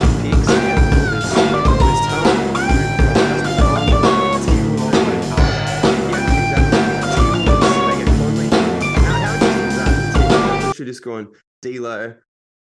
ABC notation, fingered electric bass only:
X:1
M:4/4
L:1/8
Q:"Swing" 1/4=134
K:Gm
V:1 name="Fingered electric bass" clef=bass
B,,, F,,, ^C,, F,,, G,,, F,,, G,,, F,,, | G,,,2 ^C,,2 G,,, G,,,3 | B,,, F,,, ^C,,2 D,,2 F,, G,,, | G,,,2 ^C,,2 G,,, G,,,3 |
B,,, F,,, ^C,,2 D,,2 F,, G,,, | G,,,2 ^C,,2 G,,, G,,,3 |]